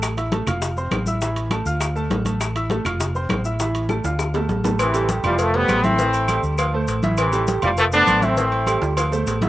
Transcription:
Already playing: A1 A3 A4 A5
0.02 high bongo, high timbale, claves, maracas
0.17 E4 E5 E6, high bongo, high conga, high timbale, maracas
0.32 A3 A4 A5, high bongo, high conga, high timbale, low timbale, maracas
0.46 F1 F4 F5 F6, high bongo, high conga, low conga, high timbale, claves, maracas
0.62 high bongo, high conga, high timbale, maracas
0.77 C4 C5 C6, high bongo, high conga, maracas
0.91 A1, high bongo, low bongo, high conga, high timbale, low timbale, claves, maracas
1.06 E4 E5 E6, high conga, maracas
1.21 E3 E4 E5, high bongo, high timbale, maracas
1.36 high bongo, high conga, high timbale, maracas
1.51 A3 A4 A5, high bongo, high conga, high timbale, low timbale, claves, maracas
1.66 D2 F4 F5 F6, high bongo, high conga, maracas
1.81 high bongo, high conga, high timbale, claves, maracas
1.95 A3 A4 A5, high bongo, high conga, maracas
2.10 A1, high bongo, low bongo, high conga, high timbale, low timbale, maracas
2.25 A3 A4 A5, high conga, high timbale, maracas
2.41 high bongo, high timbale, claves, maracas
2.55 E4 E5 E6, high bongo, high conga, high timbale, maracas
2.70 A3 A4 A5, high bongo, high conga, high timbale, low timbale, maracas
2.85 F1 F4 F5 F6, high bongo, high conga, low conga, high timbale, claves, maracas
3.00 high bongo, high conga, low conga, high timbale, maracas
3.14 C4 C5 C6, high bongo, high conga, maracas
3.29 A1, high bongo, low bongo, high conga, high timbale, low timbale, claves, maracas
3.45 E4 E5 E6, maracas
3.59 E3 E4 E5, high bongo, high conga, high timbale, maracas
3.74 high bongo, high conga, high timbale, maracas
3.89 A3 A4 A5, high bongo, high conga, high timbale, claves, maracas
4.04 D2 F4 F5 F6, high bongo, high conga, high timbale, maracas
4.19 high bongo, high conga, claves, maracas
4.34 A3 A4 A5, high bongo, high conga, low timbale, maracas
4.49 A1, high conga, low timbale, maracas
4.64 A3 A4 A5, low bongo, high conga, low timbale, maracas
4.79 C3 E3, cowbell, low agogo, claves, maracas
4.94 G3 G4 A4, high conga, low agogo, maracas
5.09 G3 G4 A4, cowbell, high conga, maracas
5.23 F1 E3 F3 G3 F4 F5, high conga, low conga, low agogo, claves, maracas
5.39 F3 A3, cowbell, high conga, low agogo, maracas
5.54 G3 A3 B3 A4 C5, cowbell, high conga
5.68 A1, cowbell, high conga, low timbale, low agogo, claves, maracas
5.84 E3 A3 C4 E4 E5, high conga, low agogo, maracas
5.98 E3 E4 E5, cowbell, high conga, maracas
6.13 high conga, low agogo, maracas
6.28 G3 G4 A4, cowbell, high conga, low agogo, claves, maracas
6.43 D2, maracas
6.58 F3 F4 F5, cowbell, high conga, low agogo, claves, maracas
6.73 A3 A4 C5, high conga
6.88 A1, cowbell, high conga, low agogo, maracas
7.03 E3 E4 E5, cowbell, high conga, maracas
7.17 C3 E3, cowbell, low agogo, claves, maracas
7.33 G3 G4 A4, high conga, low agogo, maracas
7.47 G3 G4 A4, cowbell, high conga, maracas
7.62 F1 E3 F3 G3 F4 F5, high conga, low conga, low agogo, claves, maracas
7.77 F3 A3, cowbell, high conga, low agogo, maracas
7.92 A3 B3 D4 A4 C5, cowbell, high conga, maracas
8.07 A1, cowbell, high conga, low agogo, claves, maracas
8.22 E3 A3 C4 E4 E5, high conga, low agogo, maracas
8.37 E3 E4 E5, cowbell, high conga, maracas
8.52 high conga, low agogo
8.66 G3 G4 A4, cowbell, high conga, low agogo, claves, maracas
8.82 D2, high timbale, maracas
8.97 F3 F4 F5, cowbell, high conga, high timbale, low agogo, claves, maracas
9.12 A3 A4 C5, high conga, low timbale, maracas
9.26 A1, cowbell, high conga, low timbale, low agogo, maracas
9.41 E3 E4 E5, cowbell, high conga, low timbale, maracas

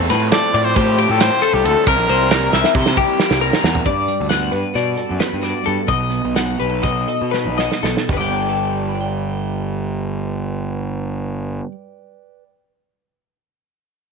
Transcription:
Already playing: A2 F3 A3 C4 F4
0.10 A2 B4, snare, ride
0.32 A4 D5, snare, ride
0.53 A2 F3 A3 C4 F4 D5, ride
0.64 C5
0.76 A2 G4 C5, kick, ride
0.98 G4, ride
1.10 A2 A4
1.19 A2 F3 A3 C4 F4 C5, snare, ride
1.42 A4, ride
1.54 C2 G4
1.65 D2 A4, ride
1.86 C2 C3 G3 A#3 E4 A#4, kick, ride
1.98 A#1
2.09 C2 C5, ride
2.31 A#4, snare, ride
2.52 C2 C3 G3 A#3 E4 E5, snare
2.64 snare
2.75 C3 C5, kick
2.86 snare
2.97 G4, kick
3.19 C3 G3 A#3 E4, snare
3.31 C2, snare
3.41 A#4
3.53 snare
3.64 E2, snare
3.75 floor tom
3.86 G2 D5, kick, closed hi-hat
4.08 G3, closed hi-hat
4.20 D2
4.29 B3 F#5, snare, closed hi-hat
4.51 G2 B4, closed hi-hat
4.74 B2 F#4 D5, snare, closed hi-hat
4.96 A4, closed hi-hat
5.10 F#2
5.20 B3 B4, snare, closed hi-hat
5.33 G2
5.42 F#4 D5, snare, closed hi-hat
5.63 G2 A4, closed hi-hat
5.67 G2
5.87 B1 B2 D#5, kick, closed hi-hat
6.10 B3, closed hi-hat
6.24 B1
6.35 D#4 F#5, snare, closed hi-hat
6.58 B1 G4 B4, closed hi-hat
6.70 A4
6.82 B1 F#4 D#5, kick, closed hi-hat
7.08 A4, closed hi-hat
7.22 B2
7.31 D#4 B4, snare
7.45 B1
7.58 F#4 D#5, snare
7.72 snare
7.83 B1 B2 A4, snare
7.97 snare
8.09 G1 G2 G4, kick, floor tom, crash
8.13 B4
8.17 G3 D5 G5
8.30 B3
8.50 A4
8.89 B4
8.95 D5
9.01 G5

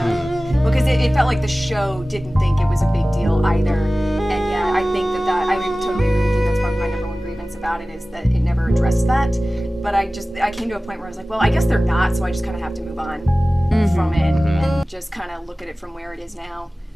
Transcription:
Already playing: C2 C3 D#3 C4 F4 A#4 D5
0.49 C3 C4
0.53 C2 D#4 A#4
0.58 D#5
2.35 G1 G5 C6
2.58 F5 A#5
2.81 A1 D5 G5
3.04 A#4 D#5
3.23 G#3 D#4
3.27 G#1 F#4 A#4
3.31 B4
3.66 D4
3.74 D#4
4.19 G#4
4.64 F#4
5.95 G#3 D#4 F#4
5.99 G#1 B4 C#5
7.80 F1
8.25 B1
8.67 A#1 A#3 F4
8.71 G#4 C5
8.76 C#5
11.41 A#1 A#3 F4 G#4
11.47 C5 C#5
13.26 F1 G#5
13.71 E2 F5
14.14 D#2 D#3 F#3 D#4
14.20 C#5 F5
14.62 C#4

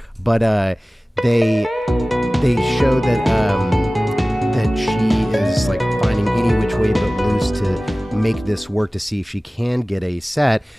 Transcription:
1.18 B4
1.42 D#5
1.65 B4
1.88 B1 D#3 F#3 B3 D#4 F#4, kick, closed hi-hat
1.99 B3, closed hi-hat
2.11 B1 B3 D#4 F#4 B4 F#6, closed hi-hat
2.22 F#3, closed hi-hat
2.34 B1 B3 D#4 G#4, kick, snare, closed hi-hat
2.45 F#6, closed hi-hat
2.57 B1 F#3 B3 D#4 F#4 A4, closed hi-hat
2.68 B3, closed hi-hat
2.80 B3 D#4 F#4 B4 F#6, kick, closed hi-hat
2.92 F#3, closed hi-hat
3.03 B1 B3 D#4 F#4 G#4, closed hi-hat
3.15 F#6, closed hi-hat
3.26 C#2 F#3 B3 D#4 F#4 A4, kick, snare, closed hi-hat
3.38 B3, closed hi-hat
3.49 G#1 B3 D#4 F#4 B4 F#6, closed hi-hat
3.61 F#3, closed hi-hat
3.72 A1 C#3 A3 C#4 F#4 A4, kick, closed hi-hat
3.84 F#5, closed hi-hat
3.95 A1 A3 C#4 F#4 G#4, closed hi-hat
4.07 C#4, closed hi-hat
4.18 A1 A3 C#4 F#4 F#5, kick, snare, closed hi-hat
4.30 A3, closed hi-hat
4.42 A1 A3 C#4 F#4, closed hi-hat
4.53 F#5, closed hi-hat
4.65 A3 C#4 F#4, kick, closed hi-hat
4.76 C#4, closed hi-hat
4.88 A1 A3 C#4 A4 F#5, closed hi-hat
4.99 A3, closed hi-hat
5.11 B1 A3 C#4 F#4, kick, snare, closed hi-hat
5.22 F#5, closed hi-hat
5.34 A1 A3 C#4 F#4 D#5, closed hi-hat
5.45 C#4, closed hi-hat
5.57 B1 D#3 F#3 B3 D#4 F#4, kick, closed hi-hat
5.69 B3, closed hi-hat
5.80 B1 B3 D#4 F#4 B4 F#6, closed hi-hat
5.92 F#3, closed hi-hat
6.03 B1 B3 D#4 F#4, kick, snare, closed hi-hat
6.15 F#6, closed hi-hat
6.26 B1 F#3 B3 D#4 F#4 B4, closed hi-hat
6.38 B3, closed hi-hat
6.49 B3 D#4 F#4 A4 F#6, kick, closed hi-hat
6.61 F#3, closed hi-hat
6.72 B1 B3 D#4 F#4, closed hi-hat
6.84 F#6, closed hi-hat
6.95 C#2 F#3 B3 D#4 F#4 B4, kick, snare, closed hi-hat
7.07 B3, closed hi-hat
7.18 E1 B3 D#4 F#4 B4 F#6, closed hi-hat
7.30 F#3, closed hi-hat
7.42 G1 D3 B3 D4 G4, kick, closed hi-hat
7.53 G6, closed hi-hat
7.65 G1 G3 B3 D4 F#4, closed hi-hat
7.76 B3, closed hi-hat
7.88 G1 B3 D4 G4 G6, kick, snare, closed hi-hat
7.99 G3, closed hi-hat
8.11 G1 B3 D4 G4, closed hi-hat
8.22 G6, closed hi-hat
8.34 G3 B3 D4 E4, kick, closed hi-hat
8.45 B3, closed hi-hat
8.57 G1 B3 D4 G4 G6, closed hi-hat
8.69 G3, closed hi-hat
8.80 A1 B3 D4 G4 G5, kick, snare, closed hi-hat
8.92 G6, closed hi-hat
9.03 F#1 G3 B3 D4 G4 A5, closed hi-hat
9.15 B3, closed hi-hat

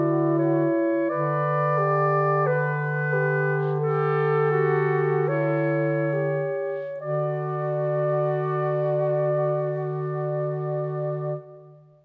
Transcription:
Already playing: D3 E4 F#4 D5
0.39 C#5
1.09 D3 B4 D5
1.78 G4
2.46 B4
3.13 G4
3.80 G4 A4
4.51 F#4 G4
5.28 E4 A4 C#5
6.14 G4
7.00 D3 F#4 D5

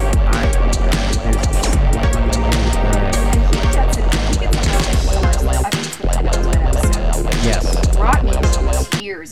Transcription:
Already playing: G1 A#3 C#4 G4 C#5
0.13 G1, kick, closed hi-hat
0.33 snare, closed hi-hat
0.43 A#3 G4 C#5, kick
0.53 F1, closed hi-hat
0.73 kick, closed hi-hat, shaker
0.93 G1, snare, clap, closed hi-hat
1.13 kick, closed hi-hat, shaker
1.33 closed hi-hat
1.43 kick, shaker
1.53 G1, open hi-hat
1.63 zap, shaker
1.73 G1 D#4, kick, closed hi-hat
1.93 closed hi-hat
2.03 A#3 G4 C#5, kick
2.13 A#1, closed hi-hat
2.33 closed hi-hat, shaker
2.53 snare, clap, closed hi-hat
2.73 F1, closed hi-hat
2.93 closed hi-hat
3.13 G1 A#3 G4 C#5, open hi-hat, shaker
3.33 G1, kick, closed hi-hat
3.53 snare, closed hi-hat
3.63 A#3 G4 C#5, kick
3.73 F1, closed hi-hat
3.93 kick, closed hi-hat, shaker
4.13 G#1, snare, clap, closed hi-hat
4.33 kick, closed hi-hat, shaker
4.53 G1, snare, closed hi-hat
4.63 kick, snare, shaker
4.73 G1 A#3 G4 C#5, open hi-hat
4.80 snare, shaker
4.93 F1, kick, closed hi-hat, crash
5.03 C2
5.13 closed hi-hat
5.23 G#3 F4 C5, kick
5.33 closed hi-hat, shaker
5.53 open hi-hat
5.73 snare, clap, closed hi-hat
5.83 shaker
5.93 closed hi-hat
6.03 F1
6.13 closed hi-hat
6.23 F1
6.33 G#3 F4 C5, closed hi-hat, shaker
6.53 kick, closed hi-hat
6.63 C2
6.73 closed hi-hat
6.83 D#1 G#3 F4 C5, kick
6.93 closed hi-hat, shaker
7.13 open hi-hat
7.23 D#1
7.33 snare, clap, closed hi-hat
7.43 shaker
7.53 closed hi-hat, shaker
7.63 F1
7.73 closed hi-hat
7.83 kick, shaker
7.93 closed hi-hat
8.13 F1, kick, closed hi-hat
8.23 C2
8.33 closed hi-hat
8.43 G#3 F4 C5, kick
8.53 closed hi-hat, shaker
8.73 open hi-hat
8.93 snare, clap, closed hi-hat

